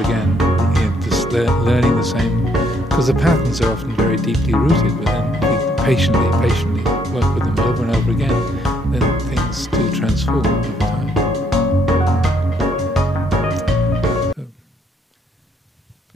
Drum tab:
HH |x-xxx-xxx-xxx-ox|x-xxx-xxx-xxx-ox|x-xxx-xxx-xxx-ox|x-xxx-oxx-xxx-xx|
SD |----r-------r---|----r-------r---|----r-------r---|----r------rr---|
BD |o-o-o-o-o-o-o-o-|o-o-o-o-o-o-o-o-|o-o-o-o-o-o-o-o-|o-o-o-o-o-o-o-o-|

HH |x-xxx-xxx-xxx-ox|
SD |----r------rr-r-|
BD |o-o-o-o-o-o-o-o-|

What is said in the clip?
again, you know, just le- learning the same because the patterns are often very deeply rooted. But then, if we patiently, patiently work with them over and over again, then things do transform over time. So,